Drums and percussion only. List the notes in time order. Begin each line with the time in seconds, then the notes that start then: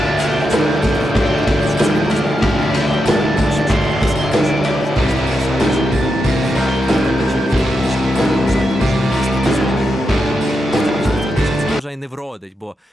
0.04 tambourine
0.19 ride, tambourine
0.35 tambourine
0.50 snare, ride, tambourine
0.67 tambourine
0.82 kick, ride, tambourine
1.15 kick, ride
1.47 kick, ride, tambourine
1.63 tambourine
1.77 snare, ride, tambourine
2.10 ride, tambourine
2.26 tambourine
2.42 kick, ride, tambourine
2.58 tambourine
2.74 ride, tambourine
2.89 tambourine
3.06 snare, ride, tambourine
3.37 kick, ride, tambourine
3.53 tambourine
3.69 kick, ride, tambourine
3.85 tambourine
4.00 kick, ride, tambourine
4.15 tambourine
4.31 snare, ride, tambourine
4.48 tambourine
4.64 ride, tambourine
4.81 tambourine
4.96 kick, open hi-hat
5.27 open hi-hat, tambourine
5.60 snare, open hi-hat, tambourine
5.92 kick, open hi-hat, tambourine
6.24 kick, open hi-hat, tambourine
6.55 open hi-hat, tambourine
6.88 snare, open hi-hat, tambourine
7.20 open hi-hat
7.52 kick, open hi-hat
7.83 open hi-hat, tambourine
8.15 snare, open hi-hat, tambourine
8.47 kick, open hi-hat, tambourine
8.81 kick, open hi-hat, tambourine
9.12 open hi-hat, tambourine
9.43 snare, open hi-hat, tambourine
9.77 open hi-hat
10.09 kick, open hi-hat
10.41 open hi-hat, tambourine
10.73 snare, open hi-hat, tambourine
11.05 kick, open hi-hat, tambourine
11.37 kick, open hi-hat, tambourine
11.69 snare, open hi-hat, tambourine